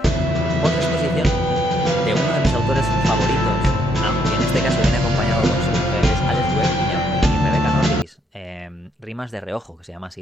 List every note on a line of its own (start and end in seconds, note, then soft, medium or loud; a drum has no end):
0.04 2.40 E2 medium
0.04 1.55 E2 medium
0.04 1.21 E5 medium
0.04 0.65 E5 medium
0.04 kick medium
0.04 snare medium
0.35 1.84 G3 soft
0.35 snare soft
0.49 snare soft
0.65 1.24 B3 soft
0.65 1.24 B4 medium
0.65 snare medium
0.80 snare medium
1.25 2.14 B3 medium
1.25 1.84 B4 medium
1.25 1.88 G5 medium
1.25 kick medium
1.25 snare medium
1.55 snare soft
1.70 snare soft
1.85 2.45 G3 medium
1.85 2.15 B4 medium
1.85 2.16 F5 medium
1.85 snare medium
2.15 2.45 B3 soft
2.15 2.75 D5 medium
2.15 2.48 E5 medium
2.15 snare medium
2.45 4.80 A1 medium
2.45 3.95 A2 soft
2.45 4.25 A5 medium
2.45 kick medium
2.45 snare medium
2.75 4.23 A3 soft
2.75 3.05 C5 medium
2.75 snare soft
2.90 snare soft
3.05 3.63 C4 medium
3.05 3.65 A4 medium
3.05 snare medium
3.20 snare medium
3.34 3.94 E4 medium
3.64 4.53 C4 medium
3.64 4.25 C5 medium
3.64 kick medium
3.64 snare soft
3.95 4.84 E4 medium
3.95 snare soft
4.25 4.84 A3 medium
4.25 4.83 D5 medium
4.25 snare medium
4.40 snare soft
4.54 4.84 C4 soft
4.54 4.86 E5 medium
4.54 snare medium
4.69 snare medium
4.84 7.19 F1 medium
4.84 5.43 F3 soft
4.84 5.44 D5 medium
4.84 6.06 F5 medium
4.84 kick medium
4.84 snare medium
4.84 crash medium
5.14 5.73 G3 soft
5.14 snare soft
5.29 snare soft
5.44 6.62 F3 soft
5.44 6.02 C5 medium
5.44 snare medium
5.73 7.23 G3 soft
5.73 snare medium
6.03 7.23 F4 medium
6.03 6.62 C5 medium
6.03 7.25 G5 medium
6.03 kick medium
6.03 snare medium
6.33 6.93 C4 soft
6.33 snare soft
6.48 snare soft
6.63 7.23 F3 soft
6.63 6.93 C5 medium
6.63 snare medium
6.94 7.23 C4 soft
6.94 7.53 D5 medium
7.23 8.02 D2 medium
7.23 7.82 D3 medium
7.23 7.86 A5 medium
7.23 kick medium
7.23 snare medium
7.53 8.02 A3 medium
7.53 7.83 C5 medium
7.53 snare soft
7.67 snare soft
7.83 8.02 D3 soft
7.83 8.02 A4 medium
7.83 8.02 F5 medium
7.83 snare medium